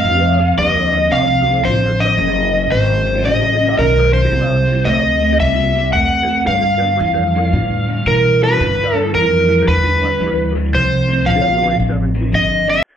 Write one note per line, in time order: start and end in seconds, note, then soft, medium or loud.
0.00 0.56 F2 medium
0.00 0.54 F5 medium
0.05 0.36 F2 medium
0.05 0.36 C3 medium
0.40 0.56 F2 medium
0.40 0.56 C3 medium
0.58 1.09 D#2 medium
0.58 0.89 F2 medium
0.58 0.89 D3 medium
0.58 1.13 D#5 medium
0.93 1.09 F2 medium
0.93 1.09 D3 medium
1.11 1.63 C2 medium
1.11 1.43 F2 medium
1.11 1.43 C3 medium
1.11 1.66 F5 medium
1.46 1.63 F2 medium
1.46 1.63 C3 medium
1.64 2.16 A1 medium
1.64 1.96 F2 medium
1.64 1.96 D3 medium
1.64 2.01 C5 medium
1.99 2.16 F2 medium
1.99 2.16 D3 medium
1.99 2.74 D#5 medium
2.18 2.70 F#1 medium
2.18 2.50 F#2 medium
2.18 2.50 C#3 medium
2.53 2.70 F#2 medium
2.53 2.70 C#3 medium
2.71 3.23 G#1 medium
2.71 3.03 F#2 medium
2.71 3.03 D#3 medium
2.71 3.27 C5 medium
3.06 3.23 F#2 medium
3.06 3.23 D#3 medium
3.24 3.77 A1 medium
3.24 3.56 F#2 medium
3.24 3.57 C#3 medium
3.24 3.80 D#5 medium
3.59 3.76 F#2 medium
3.59 3.77 C#3 medium
3.78 4.31 B1 medium
3.78 4.10 F#2 medium
3.78 4.10 D#3 medium
3.78 4.13 A#4 medium
4.14 4.30 F#2 medium
4.14 4.30 D#3 medium
4.14 4.88 C5 medium
4.32 4.84 C2 medium
4.32 4.64 C3 medium
4.32 4.64 G3 medium
4.67 4.84 C3 medium
4.67 4.84 G3 medium
4.85 5.38 D2 medium
4.85 5.17 C3 medium
4.85 5.18 A3 loud
4.85 5.40 D#5 loud
5.21 5.38 C3 medium
5.21 5.38 A3 medium
5.40 5.92 C2 medium
5.40 5.71 C3 medium
5.40 5.72 G3 medium
5.40 5.92 E5 medium
5.75 5.91 C3 medium
5.75 5.91 G3 medium
5.93 6.45 E2 medium
5.93 6.25 C3 medium
5.93 6.25 A3 medium
5.93 6.47 F#5 loud
6.28 6.45 C3 medium
6.28 6.45 A3 medium
6.46 6.78 G2 medium
6.46 6.98 G2 medium
6.46 6.78 D3 medium
6.46 8.12 F5 loud
6.82 6.98 G2 medium
6.82 6.99 D3 medium
7.00 7.52 F2 medium
7.00 7.32 G2 medium
7.00 7.32 E3 medium
7.35 7.51 G2 medium
7.35 7.52 E3 medium
7.53 7.85 G2 medium
7.53 8.05 A2 medium
7.53 7.85 D3 medium
7.88 8.05 G2 medium
7.88 8.05 D3 medium
8.06 8.38 G2 medium
8.06 8.58 B2 medium
8.06 8.39 E3 medium
8.06 8.43 A#4 medium
8.42 8.58 G2 medium
8.42 8.59 E3 medium
8.42 8.97 B4 medium
8.60 8.92 G2 medium
8.60 9.12 G2 medium
8.60 8.92 D3 medium
8.95 9.12 G2 medium
8.95 9.12 D3 medium
8.95 9.14 A4 medium
9.13 9.66 F2 loud
9.13 9.45 G2 medium
9.13 9.45 E3 medium
9.13 9.68 A#4 medium
9.49 9.65 G2 medium
9.49 9.65 E3 medium
9.67 10.19 E2 medium
9.67 9.99 G2 medium
9.67 9.99 D3 medium
9.67 10.52 B4 medium
10.03 10.19 G2 medium
10.03 10.19 D3 medium
10.20 10.72 D2 medium
10.20 10.52 G2 medium
10.20 10.52 E3 medium
10.55 10.72 G2 medium
10.55 10.72 E3 medium
10.73 11.25 C2 medium
10.73 11.05 F2 medium
10.73 11.05 C3 medium
10.73 11.29 C5 medium
11.08 11.25 F2 medium
11.08 11.25 C3 medium
11.26 11.78 A#1 medium
11.26 11.58 F2 medium
11.26 11.58 D3 medium
11.26 11.76 F5 loud
11.61 11.78 F2 medium
11.61 11.78 D3 medium
11.80 12.32 A1 medium
11.80 12.11 F2 medium
11.80 12.12 C3 medium
12.14 12.31 F2 medium
12.14 12.32 C3 medium
12.32 12.83 G1 medium
12.32 12.64 F2 medium
12.32 12.65 D3 loud
12.32 12.70 D#5 loud
12.67 12.83 F2 medium
12.67 12.83 D3 medium
12.67 12.83 E5 loud